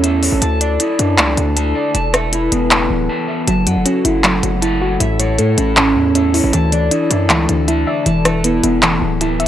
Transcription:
0.00 0.30 E2 loud
0.00 0.42 A3 medium
0.00 0.42 C#4 loud
0.00 0.39 E4 medium
0.00 0.41 E4 medium
0.00 0.42 A4 medium
0.00 3.44 A4 medium
0.00 0.22 C#5 loud
0.00 0.39 C#5 medium
0.00 0.42 E5 loud
0.00 3.44 A5 medium
0.00 closed hi-hat medium
0.23 0.42 C#5 medium
0.23 open hi-hat medium
0.32 0.41 A1 loud
0.41 0.78 D2 loud
0.41 9.48 E4 medium
0.41 1.93 D5 medium
0.41 1.55 A5 loud
0.41 closed hi-hat medium
0.61 1.74 D5 medium
0.61 closed hi-hat medium
0.80 1.37 E4 medium
0.80 closed hi-hat medium
0.99 1.20 F#2 loud
0.99 1.95 D4 medium
0.99 closed hi-hat medium
1.18 1.36 C#2 loud
1.18 1.95 A3 loud
1.18 clap loud
1.18 closed hi-hat medium
1.37 1.74 D2 loud
1.37 1.95 D3 medium
1.37 closed hi-hat medium
1.56 1.93 A5 loud
1.56 closed hi-hat medium
1.75 1.94 D5 medium
1.94 2.50 E1 loud
1.94 3.46 B4 medium
1.94 3.08 A5 loud
1.94 closed hi-hat medium
2.14 3.27 E5 medium
2.14 cross-stick loud
2.14 closed hi-hat medium
2.33 3.47 E4 medium
2.33 closed hi-hat medium
2.52 2.89 E1 loud
2.52 3.47 B3 medium
2.52 closed hi-hat medium
2.71 2.90 A3 medium
2.71 clap loud
2.71 closed hi-hat medium
2.90 3.09 D1 loud
2.90 3.47 E3 medium
3.09 3.46 A5 medium
3.28 3.47 E5 medium
3.47 3.68 F#1 loud
3.47 3.66 F#3 medium
3.47 9.48 A4 medium
3.47 6.50 C#5 medium
3.47 4.99 F#5 medium
3.47 4.60 A5 loud
3.47 closed hi-hat medium
3.67 3.78 F#2 loud
3.67 4.23 F#3 medium
3.67 4.80 F#5 medium
3.67 closed hi-hat medium
3.76 3.85 F#1 loud
3.85 4.81 C#4 loud
3.85 5.00 F#4 medium
3.85 closed hi-hat medium
4.05 4.42 F#1 loud
4.05 4.61 E4 medium
4.05 5.00 E4 medium
4.05 closed hi-hat medium
4.24 4.42 F#3 loud
4.24 5.00 A3 loud
4.24 clap loud
4.24 closed hi-hat medium
4.43 4.98 F#1 loud
4.43 5.00 F#3 medium
4.43 5.01 F#3 medium
4.43 closed hi-hat medium
4.62 5.00 E4 medium
4.62 5.00 A5 loud
4.62 closed hi-hat medium
4.81 5.00 F#4 medium
4.81 5.00 F#5 medium
5.00 5.40 A1 loud
5.00 5.18 A2 loud
5.00 6.14 E5 loud
5.00 6.52 A5 medium
5.00 closed hi-hat medium
5.20 5.76 A2 medium
5.20 6.33 C#5 loud
5.20 closed hi-hat medium
5.39 5.57 A2 loud
5.39 6.34 A3 medium
5.39 6.53 A4 medium
5.39 closed hi-hat medium
5.58 5.97 A1 loud
5.58 6.14 C#4 medium
5.58 6.52 E4 medium
5.58 closed hi-hat medium
5.77 5.95 A2 medium
5.77 6.53 C#4 loud
5.77 clap loud
5.77 closed hi-hat medium
5.96 6.41 E2 loud
5.96 6.53 A2 medium
5.96 6.53 A3 medium
6.15 6.53 C#4 medium
6.15 6.53 E5 loud
6.15 closed hi-hat medium
6.34 6.53 E4 medium
6.34 6.53 C#5 medium
6.34 open hi-hat medium
6.44 6.53 A1 loud
6.53 6.90 D2 loud
6.53 6.71 E3 loud
6.53 8.05 D5 medium
6.53 7.67 A5 loud
6.53 9.48 A5 medium
6.53 closed hi-hat medium
6.72 7.29 E3 medium
6.72 7.85 D5 medium
6.72 closed hi-hat medium
6.91 7.87 D4 medium
6.91 7.48 E4 medium
6.91 closed hi-hat medium
7.10 7.31 F#2 loud
7.10 8.06 D4 medium
7.10 7.67 E4 medium
7.10 closed hi-hat medium
7.30 7.48 C#2 loud
7.30 7.48 E3 loud
7.30 8.06 A3 loud
7.30 clap loud
7.30 closed hi-hat medium
7.49 7.85 D2 loud
7.49 8.06 D3 medium
7.49 8.05 E3 medium
7.49 closed hi-hat medium
7.68 8.06 E4 loud
7.68 8.05 A5 loud
7.68 closed hi-hat medium
7.87 8.06 D5 medium
7.87 8.06 E5 loud
8.06 8.61 E1 loud
8.06 8.24 E3 loud
8.06 9.48 B4 medium
8.06 9.20 A5 loud
8.06 closed hi-hat medium
8.25 8.81 E3 medium
8.25 9.38 E5 medium
8.25 cross-stick loud
8.25 closed hi-hat medium
8.44 9.40 B3 loud
8.44 9.48 E4 medium
8.44 closed hi-hat loud
8.63 9.00 E1 loud
8.63 9.48 B3 medium
8.63 9.20 E4 medium
8.63 closed hi-hat medium
8.83 9.00 E3 medium
8.83 9.01 A3 medium
8.83 clap loud
8.83 closed hi-hat medium
9.01 9.48 D1 loud
9.01 9.48 E3 medium
9.21 9.48 E4 medium
9.21 9.48 A5 medium
9.21 closed hi-hat medium
9.39 9.48 E5 medium
9.39 closed hi-hat medium

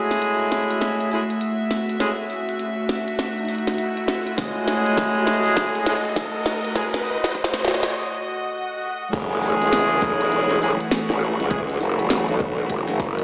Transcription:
0.00 1.08 G#3 medium
0.00 1.09 A3 medium
0.00 9.09 A3 medium
0.00 1.09 C#4 medium
0.00 1.09 E4 medium
0.00 9.09 F#4 medium
0.00 1.08 G#4 medium
0.00 4.34 E5 medium
0.00 riser medium
0.11 snare soft
0.11 closed hi-hat medium
0.22 closed hi-hat medium
0.52 snare soft
0.71 closed hi-hat medium
0.81 snare soft
0.81 closed hi-hat medium
1.00 closed hi-hat soft
1.11 1.21 G#3 medium
1.11 1.21 A3 medium
1.11 1.21 C#4 medium
1.11 1.21 E4 medium
1.11 1.21 G#4 medium
1.11 open hi-hat medium
1.30 closed hi-hat medium
1.41 closed hi-hat medium
1.71 snare medium
1.89 closed hi-hat medium
2.00 2.10 G#3 medium
2.00 2.10 A3 medium
2.00 2.10 C#4 medium
2.00 2.10 E4 medium
2.00 2.10 G#4 medium
2.00 snare medium
2.00 closed hi-hat medium
2.30 open hi-hat medium
2.49 closed hi-hat medium
2.59 closed hi-hat medium
2.89 snare medium
3.08 closed hi-hat medium
3.19 snare medium
3.19 closed hi-hat medium
3.37 closed hi-hat soft
3.45 closed hi-hat soft
3.49 closed hi-hat soft
3.49 open hi-hat medium
3.55 closed hi-hat soft
3.59 closed hi-hat soft
3.67 snare medium
3.67 closed hi-hat medium
3.78 closed hi-hat medium
3.97 closed hi-hat soft
4.08 snare medium
4.27 closed hi-hat medium
4.37 5.84 G#3 medium
4.37 5.84 A3 medium
4.37 5.84 C#4 medium
4.37 5.84 E4 medium
4.37 5.84 G#4 medium
4.37 9.09 D#5 medium
4.37 kick loud
4.37 snare medium
4.37 closed hi-hat medium
4.68 snare medium
4.68 open hi-hat medium
4.86 closed hi-hat medium
4.97 kick loud
4.97 snare medium
4.97 closed hi-hat medium
5.27 snare medium
5.46 closed hi-hat medium
5.57 kick loud
5.57 snare medium
5.57 closed hi-hat medium
5.75 closed hi-hat soft
5.86 5.96 G#3 medium
5.86 5.96 A3 medium
5.86 5.96 C#4 medium
5.86 5.96 E4 medium
5.86 5.96 G#4 medium
5.86 snare medium
6.05 closed hi-hat medium
6.16 kick loud
6.16 snare medium
6.46 snare medium
6.65 closed hi-hat medium
6.75 6.85 G#3 medium
6.75 6.85 A3 medium
6.75 6.85 C#4 medium
6.75 6.85 E4 medium
6.75 6.85 G#4 medium
6.75 kick loud
6.75 snare medium
6.75 closed hi-hat medium
6.94 snare medium
7.05 open hi-hat medium
7.24 snare medium
7.24 closed hi-hat medium
7.35 kick loud
7.35 closed hi-hat medium
7.44 snare loud
7.54 snare medium
7.65 snare medium
7.68 snare medium
7.71 snare medium
7.74 snare medium
7.74 snare soft
7.80 snare soft
7.83 snare medium
7.83 closed hi-hat soft
7.91 closed hi-hat soft
7.91 swell medium
9.13 9.59 F#1 loud
9.13 13.23 E3 medium
9.13 10.59 G#3 medium
9.13 10.59 A3 medium
9.13 13.23 A3 medium
9.13 10.59 C#4 medium
9.13 10.59 E4 medium
9.13 13.23 F#4 medium
9.13 10.59 G#4 medium
9.13 kick loud
9.13 closed hi-hat medium
9.13 crash loud
9.43 open hi-hat medium
9.62 10.01 C#2 medium
9.62 closed hi-hat medium
9.73 snare loud
9.73 closed hi-hat medium
10.02 10.60 B1 loud
10.02 kick loud
10.02 snare soft
10.21 closed hi-hat medium
10.32 closed hi-hat medium
10.51 snare soft
10.51 closed hi-hat soft
10.61 10.78 F#1 loud
10.61 10.72 G#3 medium
10.61 10.72 A3 medium
10.61 10.72 C#4 medium
10.61 10.72 E4 medium
10.61 10.72 G#4 medium
10.61 open hi-hat medium
10.81 closed hi-hat medium
10.91 snare loud
10.91 closed hi-hat medium
11.10 11.37 A1 loud
11.10 snare soft
11.40 11.79 C#2 loud
11.40 closed hi-hat medium
11.51 11.61 G#3 medium
11.51 11.61 A3 medium
11.51 11.61 C#4 medium
11.51 11.61 E4 medium
11.51 11.61 G#4 medium
11.51 kick loud
11.51 closed hi-hat medium
11.70 closed hi-hat soft
11.81 12.26 F#1 loud
11.81 open hi-hat medium
11.99 closed hi-hat medium
12.10 snare loud
12.10 closed hi-hat medium
12.29 12.68 B1 loud
12.29 closed hi-hat soft
12.40 kick loud
12.70 12.86 F#1 loud
12.70 kick medium
12.70 closed hi-hat medium
12.89 13.23 F#1 medium
12.89 snare soft
12.89 closed hi-hat soft
13.00 kick loud
13.00 open hi-hat medium
13.19 closed hi-hat medium

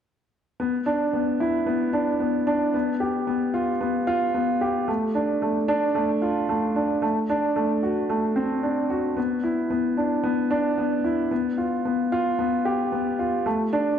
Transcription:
0.60 0.75 B3 medium
0.86 1.02 D4 medium
1.13 1.39 B3 medium
1.40 1.66 E4 medium
1.66 1.92 B3 medium
1.93 2.09 D4 medium
2.20 2.36 B3 medium
2.47 2.62 D4 medium
2.74 2.99 B3 medium
3.00 3.26 G4 medium
3.27 3.53 B3 medium
3.54 3.69 F4 medium
3.81 3.96 B3 medium
4.07 4.23 F4 medium
4.34 4.60 B3 medium
4.61 4.87 G4 medium
4.88 5.14 A3 medium
5.15 5.30 D4 medium
5.42 5.57 A3 medium
5.68 5.84 D4 medium
5.95 6.21 A3 medium
6.22 6.48 F4 medium
6.49 6.74 A3 medium
6.76 6.91 D4 medium
7.02 7.18 A3 medium
7.30 7.45 D4 medium
7.56 7.82 A3 medium
7.83 8.08 F#4 medium
8.10 8.35 A3 medium
8.36 8.62 C4 medium
8.63 8.89 D4 medium
8.90 9.15 F#4 medium
9.17 9.42 B3 medium
9.44 9.69 E4 medium
9.70 9.96 B3 medium
9.97 10.13 D4 medium
10.23 10.39 B3 medium
10.51 10.66 D4 medium
10.78 11.03 B3 medium
11.04 11.30 E4 medium
11.31 11.57 B3 medium
11.58 11.73 F4 medium
11.85 12.00 B3 medium
12.12 12.27 F4 medium
12.39 12.64 B3 medium
12.65 12.91 G4 medium
12.92 13.18 B3 medium
13.19 13.34 F4 medium
13.46 13.61 A3 medium
13.73 13.88 D4 medium

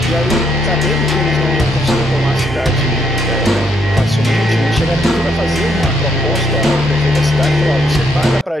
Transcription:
0.00 0.25 B0 medium
0.00 0.29 B1 loud
0.00 ride medium
0.29 1.57 D1 loud
0.29 1.59 D2 loud
0.29 snare loud
0.29 ride loud
0.81 ride medium
1.08 ride loud
1.59 2.35 C1 loud
1.59 2.38 C2 loud
1.59 kick loud
1.59 ride medium
1.87 snare loud
1.87 ride loud
2.39 2.65 B0 medium
2.39 2.62 B1 medium
2.39 ride medium
2.65 3.42 B0 loud
2.65 3.46 B1 loud
2.65 kick loud
2.65 ride loud
3.17 ride medium
3.45 3.94 G1 loud
3.45 3.97 G2 loud
3.45 snare loud
3.45 ride loud
3.97 4.73 A1 loud
3.97 4.76 A2 loud
3.97 kick loud
3.97 ride medium
4.24 ride loud
4.76 5.80 E1 medium
4.76 5.84 E2 loud
4.76 kick loud
4.76 ride medium
5.03 snare loud
5.03 ride loud
5.55 ride medium
5.83 6.59 B0 loud
5.83 6.63 B1 loud
5.83 kick loud
5.83 ride medium
6.35 ride medium
6.63 7.91 D1 loud
6.63 7.95 D2 loud
6.63 snare loud
6.63 ride medium
7.15 ride medium
7.43 ride loud
7.95 8.41 C1 loud
7.95 8.41 C2 loud
7.95 kick loud
7.95 ride medium
8.23 snare loud
8.23 ride loud

